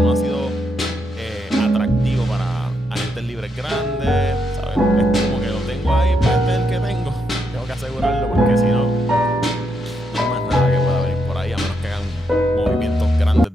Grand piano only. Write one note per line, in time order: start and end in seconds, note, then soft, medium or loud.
0.00 4.04 F#3 soft
0.00 1.49 G#3 soft
0.00 4.04 B3 soft
0.00 4.05 D4 soft
0.00 3.64 B4 soft
0.00 3.65 G#5 medium
1.50 4.04 G#3 soft
1.50 4.05 C#4 soft
3.71 4.04 G#4 soft
3.71 4.07 E5 medium
4.07 4.74 A#4 soft
4.07 4.79 F#5 medium
4.75 8.29 F3 soft
4.75 8.35 F#3 soft
4.75 8.32 G#3 soft
4.75 8.36 C#4 soft
4.75 5.82 G#5 medium
4.79 5.82 B4 medium
5.87 6.21 C#5 medium
5.87 6.20 A#5 medium
6.26 7.98 A#4 medium
6.26 7.98 F#5 medium
8.02 8.36 G#4 medium
8.02 8.34 F5 medium
8.30 12.62 F3 soft
8.30 12.64 G#3 soft
8.38 12.66 B3 soft
8.38 12.67 F4 soft
8.38 9.04 B4 medium
8.38 9.03 G#5 medium
9.09 10.12 D5 medium
9.09 10.11 A#5 medium
10.18 10.50 D#5 medium
10.18 10.53 B5 medium
10.53 12.27 B4 medium
10.53 12.35 G#5 medium
12.29 12.64 D#4 medium
12.29 12.63 B4 medium
12.66 13.44 F#4 soft
12.66 13.44 D#5 medium
13.34 13.44 F#3 soft
13.34 13.44 A#3 soft
13.34 13.44 C#4 soft
13.39 13.44 F5 soft